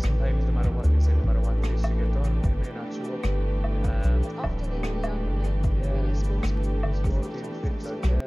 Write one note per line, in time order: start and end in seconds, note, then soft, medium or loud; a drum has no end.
0.00 0.80 A1 medium
0.00 8.20 E3 medium
0.00 8.20 A3 medium
0.00 8.20 D4 medium
0.00 8.20 G4 medium
0.00 8.20 B4 medium
0.00 cross-stick medium
0.00 cabasa medium
0.63 kick medium
0.63 cabasa medium
0.84 1.19 D2 loud
0.84 cabasa medium
1.03 cabasa soft
1.24 2.40 A1 medium
1.24 kick medium
1.44 cabasa medium
1.64 cross-stick medium
1.64 cabasa medium
1.83 cabasa soft
1.83 low woodblock medium
2.24 cabasa medium
2.44 2.62 G1 medium
2.44 kick loud
2.44 cabasa medium
2.64 cabasa soft
3.04 cabasa medium
3.24 4.00 G1 medium
3.24 cross-stick medium
3.24 cabasa medium
3.64 low woodblock medium
3.84 kick medium
3.84 cabasa medium
4.03 4.22 B1 loud
4.03 cabasa medium
4.23 cabasa soft
4.44 5.25 D1 medium
4.44 kick medium
4.44 low woodblock medium
4.63 cabasa medium
4.83 cross-stick medium
4.83 cabasa medium
5.03 cabasa soft
5.03 low woodblock medium
5.24 6.40 G1 loud
5.44 cabasa medium
5.63 kick loud
5.63 cabasa medium
5.83 cabasa soft
6.24 cabasa medium
6.43 7.20 G1 medium
6.43 cross-stick medium
6.43 cabasa medium
6.63 cabasa soft
6.83 low woodblock medium
7.04 kick loud
7.04 cabasa medium
7.23 cabasa medium
7.44 cabasa soft
7.64 kick medium
7.84 cabasa medium
8.03 8.20 B1 loud
8.03 cross-stick medium
8.03 cabasa medium